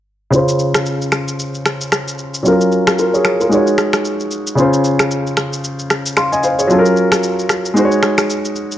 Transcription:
0.31 2.40 C#3 medium
0.31 2.41 C#4 medium
0.31 2.42 F4 medium
0.31 shaker medium
0.36 2.43 C5 medium
0.48 shaker medium
0.59 shaker soft
0.74 finger snap medium
0.74 cross-stick loud
0.74 shaker medium
0.86 shaker medium
1.02 shaker medium
1.12 finger snap medium
1.12 cross-stick medium
1.12 shaker soft
1.28 shaker medium
1.39 shaker medium
1.55 shaker medium
1.66 finger snap medium
1.66 cross-stick medium
1.66 shaker soft
1.81 shaker medium
1.92 finger snap medium
1.92 cross-stick loud
1.92 shaker medium
2.08 shaker medium
2.18 shaker medium
2.34 shaker medium
2.43 3.48 F#3 medium
2.43 3.49 C#4 medium
2.43 2.98 F4 medium
2.43 shaker medium
2.48 2.97 A#4 medium
2.61 shaker medium
2.72 shaker soft
2.87 finger snap medium
2.87 cross-stick loud
2.87 shaker medium
2.99 3.14 F4 medium
2.99 3.13 A#4 medium
2.99 shaker medium
3.14 3.39 G#4 medium
3.14 3.39 C#5 medium
3.14 shaker medium
3.25 finger snap medium
3.25 cross-stick medium
3.25 shaker soft
3.40 3.66 F4 medium
3.40 3.66 A#4 medium
3.40 shaker medium
3.49 4.54 G#3 medium
3.49 4.55 D#4 medium
3.49 4.56 F#4 medium
3.49 shaker medium
3.54 4.57 C#5 medium
3.67 shaker medium
3.78 finger snap medium
3.78 cross-stick medium
3.78 shaker soft
3.93 finger snap medium
3.93 cross-stick medium
3.93 shaker medium
4.05 shaker medium
4.20 shaker medium
4.31 shaker medium
4.47 shaker medium
4.55 6.65 C#3 medium
4.55 6.66 C#4 medium
4.55 6.67 F4 medium
4.55 shaker medium
4.60 6.15 C5 medium
4.73 shaker medium
4.84 shaker soft
4.99 finger snap medium
4.99 cross-stick loud
4.99 shaker medium
5.11 shaker medium
5.27 shaker medium
5.37 finger snap medium
5.37 cross-stick medium
5.37 shaker soft
5.53 shaker medium
5.64 shaker medium
5.79 shaker medium
5.90 finger snap medium
5.90 cross-stick medium
5.90 shaker soft
6.06 shaker medium
6.17 6.32 F5 medium
6.17 6.32 C6 medium
6.17 finger snap medium
6.17 cross-stick medium
6.17 shaker medium
6.32 6.43 D#5 medium
6.32 6.43 G#5 medium
6.32 shaker medium
6.43 6.59 C5 medium
6.43 6.58 F5 medium
6.43 shaker medium
6.59 6.85 G#4 medium
6.59 6.84 C#5 medium
6.59 shaker medium
6.67 7.73 F#3 medium
6.67 7.74 C#4 medium
6.67 7.75 F4 medium
6.67 shaker medium
6.72 6.79 A4 medium
6.79 7.79 A#4 medium
6.86 shaker medium
6.97 shaker soft
7.12 finger snap medium
7.12 cross-stick loud
7.12 shaker medium
7.23 shaker medium
7.39 shaker medium
7.49 finger snap medium
7.49 cross-stick medium
7.49 shaker soft
7.65 shaker medium
7.74 8.77 G#3 medium
7.74 8.77 D#4 medium
7.74 8.77 F#4 medium
7.74 shaker medium
7.79 7.85 C5 medium
7.85 8.77 C#5 medium
7.92 shaker medium
8.03 finger snap medium
8.03 cross-stick medium
8.03 shaker soft
8.18 finger snap medium
8.18 cross-stick medium
8.18 shaker medium
8.30 shaker medium
8.45 shaker medium
8.56 shaker soft
8.72 shaker medium

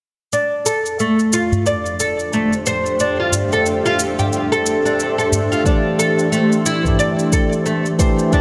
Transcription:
0.32 5.66 F2 medium
0.32 0.65 D4 medium
0.32 shaker soft
0.54 8.40 D4 medium
0.62 8.40 A3 medium
0.66 0.85 A4 medium
0.66 shaker medium
0.86 shaker soft
0.99 1.18 A3 medium
0.99 shaker soft
1.11 8.40 G4 medium
1.11 8.40 C5 medium
1.19 shaker soft
1.33 1.65 F4 medium
1.33 shaker medium
1.52 udu medium
1.52 shaker soft
1.66 1.98 D5 medium
1.66 shaker soft
1.86 shaker soft
1.94 8.40 E5 medium
2.00 2.18 A4 medium
2.00 shaker medium
2.19 shaker soft
2.33 2.52 A3 medium
2.33 shaker soft
2.53 shaker soft
2.66 2.98 C5 medium
2.66 shaker medium
2.86 shaker soft
3.00 3.19 D4 medium
3.00 shaker soft
3.20 3.33 F4 medium
3.32 udu medium
3.32 shaker medium
3.52 3.66 A4 medium
3.52 shaker soft
3.66 shaker soft
3.86 3.99 F4 medium
3.86 shaker soft
3.99 shaker medium
4.19 4.27 G4 medium
4.19 udu medium
4.19 shaker soft
4.33 shaker soft
4.52 4.84 A4 medium
4.52 shaker soft
4.66 shaker medium
4.85 5.17 D4 medium
4.85 shaker soft
5.00 shaker soft
5.18 5.50 A4 medium
5.18 shaker soft
5.32 udu medium
5.32 shaker medium
5.52 5.65 F4 medium
5.52 shaker soft
5.64 6.80 E3 medium
5.64 6.81 A3 medium
5.64 5.98 D4 medium
5.64 6.81 D4 medium
5.64 6.82 G4 medium
5.64 kick loud
5.64 shaker soft
5.99 6.18 A4 medium
5.99 shaker medium
6.19 shaker soft
6.32 6.51 A3 medium
6.32 shaker soft
6.52 shaker soft
6.66 6.98 E4 medium
6.66 shaker medium
6.84 7.96 E3 medium
6.84 7.96 A3 medium
6.84 7.97 D4 medium
6.84 7.98 G4 medium
6.84 kick medium
6.84 udu medium
6.84 shaker soft
6.99 7.31 D5 medium
6.99 shaker soft
7.19 shaker soft
7.32 7.52 A4 medium
7.32 kick loud
7.32 shaker medium
7.53 shaker soft
7.66 7.85 A3 medium
7.66 shaker soft
7.86 shaker soft
7.99 8.29 E3 medium
7.99 8.30 A3 medium
7.99 8.30 D4 medium
7.99 8.30 G4 medium
7.99 8.31 C5 medium
7.99 kick loud
7.99 shaker medium
8.19 shaker soft
8.31 8.40 E3 medium
8.31 8.40 A3 medium
8.31 8.40 D4 medium
8.31 8.40 G4 medium
8.31 kick loud
8.31 shaker soft

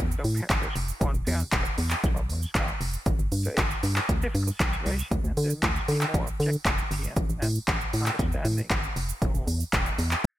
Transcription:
0.00 0.15 E2 loud
0.11 shaker medium
0.24 0.41 A2 loud
0.24 open hi-hat medium
0.24 shaker soft
0.37 shaker medium
0.50 0.67 G1 medium
0.50 kick loud
0.50 clap loud
0.50 closed hi-hat medium
0.50 shaker medium
0.63 shaker medium
0.76 0.92 F1 loud
0.76 open hi-hat medium
0.76 shaker medium
0.88 shaker medium
1.01 1.09 E1 loud
1.01 kick loud
1.01 closed hi-hat medium
1.01 shaker medium
1.14 1.23 E1 loud
1.14 shaker medium
1.27 1.44 E2 loud
1.27 open hi-hat medium
1.27 shaker medium
1.40 shaker medium
1.52 1.69 E1 loud
1.52 kick loud
1.52 clap loud
1.52 closed hi-hat medium
1.52 shaker medium
1.65 shaker medium
1.78 1.95 E2 loud
1.78 open hi-hat medium
1.78 shaker medium
1.91 clap medium
1.91 shaker medium
2.04 2.31 B1 loud
2.04 kick loud
2.04 closed hi-hat medium
2.04 shaker medium
2.17 shaker medium
2.29 2.46 E2 loud
2.29 open hi-hat medium
2.29 shaker soft
2.42 shaker medium
2.55 2.72 G1 medium
2.55 kick loud
2.55 clap loud
2.55 closed hi-hat medium
2.55 shaker medium
2.68 shaker medium
2.81 2.97 F1 loud
2.81 open hi-hat medium
2.81 shaker medium
2.93 shaker medium
3.06 3.15 G1 loud
3.06 kick loud
3.06 closed hi-hat medium
3.06 shaker medium
3.19 3.28 G1 loud
3.19 shaker medium
3.32 3.49 G2 medium
3.32 open hi-hat medium
3.32 shaker medium
3.45 shaker medium
3.58 3.74 G1 medium
3.58 kick loud
3.58 clap loud
3.58 closed hi-hat medium
3.58 shaker medium
3.71 shaker medium
3.83 4.00 G2 loud
3.83 open hi-hat medium
3.83 shaker medium
3.96 clap medium
3.96 shaker medium
4.09 4.26 D2 loud
4.09 kick loud
4.09 closed hi-hat medium
4.09 shaker medium
4.22 shaker medium
4.35 4.51 G2 loud
4.35 open hi-hat medium
4.35 shaker soft
4.47 shaker medium
4.60 4.77 B1 loud
4.60 kick loud
4.60 clap loud
4.60 closed hi-hat medium
4.60 shaker medium
4.73 shaker medium
4.86 5.03 C2 loud
4.86 open hi-hat medium
4.86 shaker soft
4.99 shaker medium
5.11 5.20 D2 loud
5.11 kick loud
5.11 closed hi-hat medium
5.11 shaker medium
5.24 5.33 D2 loud
5.24 shaker medium
5.37 5.54 D3 loud
5.37 open hi-hat medium
5.37 shaker medium
5.50 shaker medium
5.63 5.80 D2 loud
5.63 kick loud
5.63 clap loud
5.63 closed hi-hat medium
5.63 shaker medium
5.76 shaker medium
5.88 6.05 D3 loud
5.88 open hi-hat medium
5.88 shaker medium
6.01 clap medium
6.01 shaker medium
6.14 6.31 A1 loud
6.14 kick loud
6.14 closed hi-hat medium
6.14 shaker medium
6.27 shaker medium
6.40 6.56 D3 loud
6.40 open hi-hat medium
6.40 shaker soft
6.53 shaker medium
6.65 6.82 F1 loud
6.65 kick loud
6.65 clap loud
6.65 closed hi-hat medium
6.65 shaker medium
6.78 shaker medium
6.91 7.08 G1 loud
6.91 open hi-hat medium
6.91 shaker medium
7.04 shaker medium
7.16 7.25 A1 loud
7.16 kick loud
7.16 closed hi-hat medium
7.16 shaker medium
7.29 7.38 A1 loud
7.29 shaker medium
7.42 7.59 A2 loud
7.42 open hi-hat medium
7.42 shaker medium
7.55 shaker medium
7.68 7.85 A1 loud
7.68 kick loud
7.68 clap loud
7.68 closed hi-hat medium
7.68 shaker medium
7.81 shaker medium
7.93 8.10 A2 medium
7.93 open hi-hat medium
7.93 shaker medium
8.06 clap medium
8.06 shaker medium
8.19 8.36 E2 loud
8.19 kick loud
8.19 closed hi-hat medium
8.19 shaker medium
8.32 shaker medium
8.45 8.62 A2 loud
8.45 open hi-hat medium
8.45 shaker soft
8.58 shaker medium
8.70 8.87 G1 loud
8.70 kick loud
8.70 clap loud
8.70 closed hi-hat medium
8.70 shaker medium
8.83 shaker medium
8.96 9.13 F1 loud
8.96 open hi-hat medium
8.96 shaker soft
9.09 shaker medium
9.22 9.30 E1 loud
9.22 kick loud
9.22 closed hi-hat medium
9.22 shaker medium
9.34 9.43 E1 loud
9.34 shaker medium
9.47 9.64 E2 loud
9.47 open hi-hat medium
9.47 shaker medium
9.60 shaker medium
9.73 9.90 E1 loud
9.73 kick loud
9.73 clap loud
9.73 closed hi-hat medium
9.73 shaker medium
9.86 shaker medium
9.98 10.15 E2 loud
9.98 open hi-hat medium
9.98 shaker medium
10.11 clap medium
10.11 shaker medium

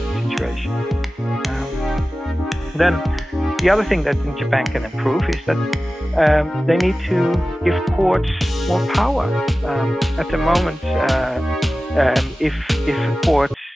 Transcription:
0.00 0.12 A#1 loud
0.00 0.17 A#3 medium
0.00 0.17 C#4 medium
0.00 0.17 G#4 medium
0.11 0.28 A#2 loud
0.24 0.53 A#3 medium
0.24 0.53 C#4 medium
0.24 0.54 F4 loud
0.37 0.66 A#1 loud
0.37 finger snap loud
0.37 kick medium
0.64 0.82 A#2 loud
0.64 1.03 A#3 medium
0.64 1.03 C#4 medium
0.64 1.04 G#4 medium
0.91 1.08 A#1 medium
0.91 kick loud
1.04 finger snap medium
1.17 1.35 A#2 medium
1.17 1.71 A#3 medium
1.17 1.70 C#4 medium
1.17 1.72 G#4 medium
1.45 1.62 A#1 medium
1.45 finger snap loud
1.45 kick loud
1.71 2.06 D#1 medium
1.71 2.03 C#4 medium
1.71 2.03 D#4 medium
1.71 2.04 G4 loud
1.98 kick loud
2.11 2.31 C#4 medium
2.11 2.31 D#4 medium
2.11 2.31 A#4 medium
2.25 2.42 D#2 loud
2.38 2.68 C#4 medium
2.38 2.68 D#4 medium
2.38 2.68 G4 loud
2.52 2.69 D#1 loud
2.52 finger snap loud
2.52 kick loud
2.78 2.96 D#2 medium
2.78 3.18 C#4 medium
2.78 3.18 D#4 medium
2.78 3.18 G4 loud
3.05 3.23 D#1 loud
3.05 kick loud
3.19 finger snap medium
3.32 3.50 D#2 loud
3.32 3.91 C#4 medium
3.32 3.91 D#4 medium
3.32 3.91 G4 loud
3.59 3.76 D#1 loud
3.59 finger snap loud
3.59 kick loud
3.86 4.03 A1 medium
4.12 4.30 A#1 loud
4.12 4.22 A#3 medium
4.12 4.22 C#4 medium
4.12 4.22 G#4 medium
4.12 kick loud
4.26 4.45 A#3 medium
4.26 4.46 C#4 medium
4.26 4.46 G#4 medium
4.39 4.57 A#2 loud
4.52 4.82 A#3 medium
4.52 4.82 C#4 medium
4.52 4.82 D#4 medium
4.66 4.83 A#1 medium
4.66 finger snap loud
4.66 kick loud
4.92 5.10 A#2 medium
4.92 5.32 A#3 medium
4.92 5.32 C#4 medium
4.92 5.32 G#4 medium
5.20 5.37 A#1 loud
5.20 kick loud
5.33 finger snap medium
5.46 5.64 A#2 loud
5.46 6.05 A#3 medium
5.46 6.05 C#4 medium
5.46 6.05 G#4 loud
5.73 5.91 A#1 medium
5.73 finger snap loud
5.73 kick loud
6.00 6.17 B1 medium
6.27 6.44 C2 loud
6.27 6.36 C4 medium
6.27 6.37 D#4 medium
6.27 6.37 A#4 loud
6.27 kick loud
6.40 6.60 C4 medium
6.40 6.60 D#4 medium
6.40 6.60 A#4 medium
6.54 6.71 C3 loud
6.67 6.96 C4 medium
6.67 6.96 D#4 medium
6.67 6.97 A#4 loud
6.80 7.09 C2 loud
6.80 finger snap loud
6.80 kick loud
7.07 7.24 C3 medium
7.07 7.34 C4 medium
7.07 7.32 D#4 medium
7.07 7.34 A#4 loud
7.33 7.51 F1 loud
7.33 7.55 D#4 medium
7.33 7.55 F4 medium
7.33 7.55 A4 loud
7.33 kick loud
7.60 7.78 F2 loud
7.60 8.19 D#4 medium
7.60 8.20 F4 medium
7.60 8.20 A4 loud
7.87 8.05 F1 medium
7.87 kick loud
7.87 high tom medium
8.01 mid tom medium
8.14 8.32 A1 loud
8.14 mid tom medium
8.28 floor tom medium
8.41 8.69 A#1 loud
8.41 9.00 C#4 medium
8.41 9.00 G#4 medium
8.41 9.00 A#4 medium
8.41 kick loud
8.41 snare medium
8.41 crash medium
8.68 8.85 A#2 loud
8.95 9.23 A#1 loud
8.95 kick loud
8.95 snare medium
9.21 9.39 A#2 loud
9.21 9.51 C#4 medium
9.21 9.51 G#4 medium
9.21 9.51 A#4 loud
9.48 9.66 A#1 loud
9.48 kick loud
9.48 snare medium
9.61 10.28 C#4 medium
9.61 10.29 G#4 medium
9.61 10.29 A#4 medium
9.75 9.92 A#2 medium
10.02 10.19 A#1 loud
10.02 kick loud
10.02 snare medium
10.28 10.63 D#1 medium
10.28 10.71 D#4 medium
10.28 10.71 G4 medium
10.28 10.71 C#5 loud
10.55 kick loud
10.55 snare medium
10.82 10.99 D#2 loud
10.82 11.21 D#4 medium
10.82 11.21 G4 medium
10.82 11.22 C5 medium
11.09 11.26 D#1 loud
11.09 kick loud
11.09 snare medium
11.35 11.53 D#2 medium
11.35 12.14 D#4 medium
11.35 12.14 G4 medium
11.35 12.14 C#5 medium
11.62 11.80 D#1 loud
11.62 kick loud
11.62 snare medium
11.89 12.07 D#2 medium
12.16 12.33 D#1 medium
12.16 kick loud
12.16 snare medium
12.43 12.60 A1 medium
12.69 12.87 A#1 loud
12.69 13.28 C#4 medium
12.69 13.28 G#4 medium
12.69 13.29 A#4 medium
12.69 kick loud
12.69 snare medium
12.96 13.14 A#2 medium
13.23 13.41 A#1 medium
13.23 kick loud
13.23 snare medium
13.49 13.54 A#2 loud
13.49 13.54 C#4 medium
13.49 13.54 G#4 medium
13.49 13.54 C#5 medium

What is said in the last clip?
situation. Um, then the other thing that in Japan can improve is that um, they need to give courts more power. Um, at the moment, uh, um, if if a court